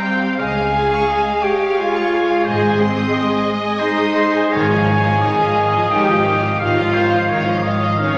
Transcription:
0.00 0.36 G3 medium
0.00 0.36 C4 loud
0.00 0.42 C5 medium
0.00 0.36 F5 medium
0.00 0.37 G5 loud
0.00 0.22 G5 medium
0.21 0.40 F5 medium
0.38 0.97 C#2 loud
0.38 0.97 C#2 medium
0.38 4.50 G#3 medium
0.38 1.44 G#4 loud
0.38 0.56 D#5 medium
0.38 1.09 F5 medium
0.38 2.42 F5 medium
0.38 1.45 G#5 loud
0.56 0.74 F5 medium
0.75 0.92 G#5 medium
0.92 1.09 C#6 medium
1.08 1.43 D#5 medium
1.08 1.26 G#5 medium
1.27 1.44 F5 medium
1.42 1.78 G4 loud
1.42 2.46 C#5 medium
1.42 1.61 D#5 medium
1.42 1.80 G5 loud
1.60 1.78 F5 medium
1.78 2.46 F4 loud
1.78 2.45 F5 loud
1.78 1.95 G#5 medium
1.95 2.12 C#6 medium
2.13 2.30 G#5 medium
2.30 2.46 F5 medium
2.44 3.01 G#1 loud
2.44 3.01 G#2 loud
2.44 2.78 G#4 loud
2.44 2.88 C5 medium
2.44 4.48 D#5 loud
2.44 2.61 D#5 medium
2.44 2.81 G#5 loud
2.64 2.80 G#5 medium
2.79 3.48 C4 loud
2.79 3.46 C5 medium
2.79 2.97 C6 medium
2.98 3.13 D#6 medium
3.11 3.80 D#5 medium
3.11 3.30 C6 medium
3.31 3.47 G#5 medium
3.47 3.64 D#5 medium
3.65 3.81 G#5 medium
3.78 4.50 D#4 loud
3.78 4.53 C5 loud
3.78 4.54 D#5 loud
3.78 3.98 C6 medium
3.98 4.17 D#6 medium
4.15 4.34 C6 medium
4.33 4.52 G#5 medium
4.52 5.15 G#1 loud
4.52 5.15 G#2 loud
4.52 4.70 D#3 loud
4.52 5.93 G#4 loud
4.52 5.23 C#5 loud
4.52 4.70 C#5 medium
4.52 4.69 F5 medium
4.52 5.92 G#5 loud
4.70 4.88 F3 medium
4.70 4.88 D#5 medium
4.70 4.88 F5 medium
4.87 5.06 D#3 medium
4.87 5.05 C#5 medium
4.87 5.05 F5 medium
5.04 5.22 F3 medium
5.04 5.22 D#5 medium
5.04 5.22 F5 medium
5.20 5.83 G#1 medium
5.20 5.84 G#2 loud
5.20 5.38 D#3 medium
5.20 5.37 C#5 medium
5.20 6.59 D#5 loud
5.20 5.38 F5 medium
5.39 5.56 F3 medium
5.39 5.58 D#5 medium
5.39 5.57 F5 medium
5.57 5.74 D#3 medium
5.57 5.75 C#5 medium
5.57 5.74 F5 medium
5.73 5.92 F3 medium
5.73 5.91 D#5 medium
5.73 5.91 F5 medium
5.90 6.52 G#1 loud
5.90 6.53 G#2 medium
5.90 6.07 D#3 medium
5.90 6.61 G4 loud
5.90 6.08 C#5 medium
5.90 6.07 F5 medium
5.90 6.61 G5 loud
6.09 6.26 F3 medium
6.09 6.26 D#5 medium
6.09 6.27 F5 medium
6.26 6.43 D#3 medium
6.26 6.44 C#5 medium
6.26 6.43 F5 medium
6.43 6.61 F3 medium
6.43 6.61 D#5 medium
6.43 6.62 F5 medium
6.59 7.22 G#1 loud
6.59 7.23 G#2 loud
6.59 6.77 D#3 loud
6.59 7.64 F4 loud
6.59 6.78 C#5 medium
6.59 7.65 F5 loud
6.59 6.95 F5 loud
6.59 6.77 F5 medium
6.78 6.96 F3 medium
6.78 6.96 D#5 medium
6.78 6.96 F5 medium
6.94 7.14 D#3 medium
6.94 7.30 C5 loud
6.94 7.14 C#5 medium
6.94 7.13 F5 medium
7.11 7.31 F3 medium
7.11 7.29 D#5 medium
7.11 7.31 F5 medium
7.29 7.92 G#1 loud
7.29 7.92 G#2 loud
7.29 7.47 D#3 medium
7.29 7.65 C#5 medium
7.29 7.48 C#5 medium
7.29 7.47 F5 medium
7.47 7.65 F3 medium
7.47 7.65 D#5 medium
7.51 7.67 F5 medium
7.63 7.83 D#3 medium
7.63 7.83 C#5 medium
7.63 7.99 D#5 medium
7.63 7.83 F5 medium
7.82 8.00 F3 medium
7.82 8.00 D#5 medium
7.82 8.01 F5 medium
7.98 8.18 G#1 loud
7.98 8.18 G#2 medium
7.98 8.17 D#3 medium
7.98 8.18 C#4 loud
7.98 8.18 C#5 loud
7.98 8.18 F5 loud
7.98 8.18 F5 medium
8.03 8.18 C#5 medium

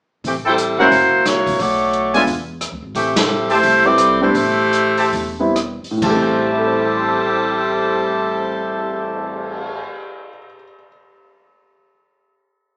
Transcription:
0.24 0.75 A1 medium
0.24 0.35 E3 medium
0.24 0.35 A3 medium
0.24 0.36 C4 medium
0.24 0.36 G4 medium
0.24 kick soft
0.24 open hi-hat soft
0.45 0.54 E4 medium
0.45 0.78 E4 medium
0.45 0.54 A4 medium
0.45 0.79 A4 medium
0.45 0.54 C5 medium
0.45 0.54 G5 medium
0.49 0.79 G3 medium
0.49 0.79 C4 medium
0.58 closed hi-hat soft
0.78 0.91 G1 medium
0.78 0.91 G#3 soft
0.78 0.91 A#3 soft
0.78 1.23 A#3 medium
0.78 0.91 C#4 soft
0.78 0.88 E4 medium
0.78 0.91 E4 medium
0.78 1.23 E4 medium
0.78 1.23 F#4 medium
0.78 0.88 A#4 medium
0.78 1.23 C5 medium
0.78 0.88 C#5 medium
0.78 0.88 F#5 loud
0.91 1.42 F#1 medium
0.91 kick soft
0.91 open hi-hat soft
1.26 1.60 A#3 medium
1.26 1.60 E4 medium
1.26 1.59 F#4 medium
1.26 1.59 C#5 medium
1.26 cross-stick medium
1.26 snare soft
1.26 closed hi-hat medium
1.47 1.58 C2 medium
1.47 kick soft
1.47 open hi-hat soft
1.59 2.24 B1 medium
1.59 2.27 A3 medium
1.59 2.27 F#4 medium
1.59 2.27 C#5 medium
1.59 2.27 D5 medium
1.59 kick soft
1.59 open hi-hat soft
1.93 closed hi-hat soft
2.14 2.26 G#3 medium
2.14 2.26 B3 medium
2.14 2.26 D4 medium
2.14 2.23 F4 loud
2.14 2.27 F4 medium
2.14 2.23 D5 medium
2.14 2.23 E5 medium
2.14 2.23 G#5 loud
2.14 open hi-hat soft
2.27 2.69 E2 medium
2.27 kick soft
2.27 open hi-hat soft
2.61 cross-stick medium
2.61 closed hi-hat medium
2.72 2.82 D2 medium
2.82 2.93 G#1 medium
2.95 3.59 A1 medium
2.95 3.15 E3 medium
2.95 3.15 A3 medium
2.95 3.15 C4 medium
2.95 3.15 G4 medium
2.95 kick soft
2.95 open hi-hat soft
3.16 3.48 G3 medium
3.16 3.48 C4 medium
3.16 3.48 E4 medium
3.16 3.48 A4 medium
3.16 snare medium
3.16 ride medium
3.50 3.86 A3 medium
3.50 3.86 E4 medium
3.50 3.59 G4 medium
3.50 3.85 G4 medium
3.50 3.59 C5 medium
3.50 3.86 C5 loud
3.50 3.58 E5 medium
3.50 3.58 A5 medium
3.50 open hi-hat soft
3.63 4.31 C2 medium
3.63 kick soft
3.63 open hi-hat soft
3.84 4.18 G3 medium
3.84 4.19 C4 soft
3.84 4.22 C4 medium
3.84 4.19 E4 medium
3.84 4.21 G4 medium
3.84 4.22 A4 medium
3.84 4.19 B4 soft
3.84 4.21 D5 loud
3.98 cross-stick medium
3.98 closed hi-hat medium
4.21 4.33 G3 medium
4.21 5.36 A3 medium
4.21 4.34 B3 medium
4.21 4.34 C4 medium
4.21 4.34 D4 medium
4.21 5.36 E4 medium
4.21 5.36 G4 medium
4.21 5.36 C5 medium
4.34 5.09 A1 medium
4.34 kick soft
4.34 open hi-hat soft
4.73 closed hi-hat soft
4.97 5.08 G4 medium
4.97 5.08 C5 medium
4.97 5.08 E5 medium
4.97 5.08 A5 medium
4.97 open hi-hat soft
5.13 5.80 E1 medium
5.13 kick soft
5.13 open hi-hat soft
5.39 5.54 G3 medium
5.39 5.54 B3 medium
5.39 5.55 C4 medium
5.39 5.55 E4 medium
5.56 cross-stick medium
5.56 closed hi-hat soft
5.83 muted upright bass stroke soft
5.83 open hi-hat soft
5.91 9.72 A2 medium
5.97 9.79 E3 soft
6.02 9.79 A1 medium
6.02 9.85 G3 soft
6.02 9.81 G3 medium
6.02 9.81 C4 medium
6.02 9.80 E4 medium
6.02 9.83 G4 medium
6.02 9.80 A4 medium
6.02 9.83 C5 medium
6.02 9.83 E5 medium
6.02 9.83 A5 loud
6.02 kick medium
6.02 crash medium
6.09 9.91 A3 soft
6.16 9.97 C4 medium
6.31 cymbal swell soft
6.52 10.29 E4 soft
6.59 10.36 A4 soft
6.67 10.44 C5 soft
6.76 10.54 E5 soft
6.86 10.63 A5 soft
6.97 10.74 C6 soft
7.09 10.86 E6 soft

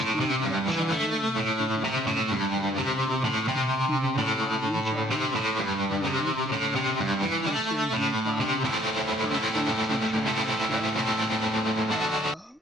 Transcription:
0.00 0.20 A2 loud
0.21 0.44 C3 medium
0.44 0.67 G2 loud
0.68 0.91 E3 medium
0.91 1.37 A3 loud
1.37 1.84 A2 medium
1.85 2.07 C3 medium
2.07 2.30 A2 loud
2.31 2.77 G2 loud
2.78 3.24 C3 medium
3.25 3.48 A2 medium
3.48 4.18 C3 medium
4.18 5.11 A2 loud
5.11 5.35 C3 medium
5.36 5.58 A2 loud
5.59 6.05 G2 loud
6.04 6.51 C3 loud
6.52 6.75 A2 medium
6.76 6.99 C3 medium
7.00 7.23 G2 loud
7.22 7.45 E3 loud
7.46 7.92 A3 loud
7.93 8.40 A2 medium
8.41 8.63 C3 medium
8.64 9.37 A2 medium
8.64 9.36 A3 medium
8.64 9.36 C4 medium
8.64 9.35 E4 medium
8.64 9.34 A4 medium
9.34 10.25 A2 medium
9.34 10.27 A3 medium
9.34 10.27 C4 medium
9.34 10.27 E4 medium
9.34 10.29 A4 medium
10.26 10.95 A2 medium
10.26 10.97 A3 medium
10.26 10.97 C4 medium
10.26 10.97 E4 medium
10.26 10.99 A4 medium
10.96 11.90 A2 medium
10.96 11.90 A3 medium
10.96 11.91 C4 medium
10.96 11.91 E4 medium
10.96 11.91 A4 medium
11.91 12.34 D3 medium
11.91 12.34 D4 medium
11.91 12.34 F#4 loud
11.91 12.34 A4 medium

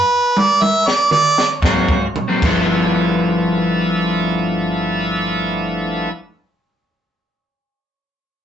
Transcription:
0.00 0.41 B4 medium
0.37 0.64 D5 medium
0.37 mid tom medium
0.62 0.89 E5 medium
0.62 mid tom medium
0.87 1.11 D5 medium
0.87 snare medium
1.11 1.52 D5 loud
1.11 mid tom medium
1.38 snare medium
1.62 2.09 G#2 medium
1.62 1.95 G#2 medium
1.62 2.07 F#3 medium
1.62 1.95 F#3 medium
1.62 2.07 G#3 medium
1.62 2.07 A#3 medium
1.62 1.95 A#3 medium
1.62 2.08 C4 medium
1.62 1.95 C4 loud
1.62 2.07 F#4 medium
1.62 kick medium
1.62 snare medium
1.88 kick loud
2.13 muted upright bass stroke soft
2.13 floor tom medium
2.28 2.42 G#2 medium
2.28 2.43 F#3 medium
2.28 2.43 A#3 medium
2.28 2.43 C4 medium
2.41 6.05 G1 medium
2.41 6.09 G2 medium
2.41 6.08 F3 medium
2.41 6.12 F3 loud
2.41 6.09 A3 medium
2.41 6.10 B3 medium
2.41 6.11 D4 medium
2.41 6.12 E4 medium
2.41 kick loud
2.41 crash medium
2.45 6.13 B3 medium
2.45 6.13 E4 loud

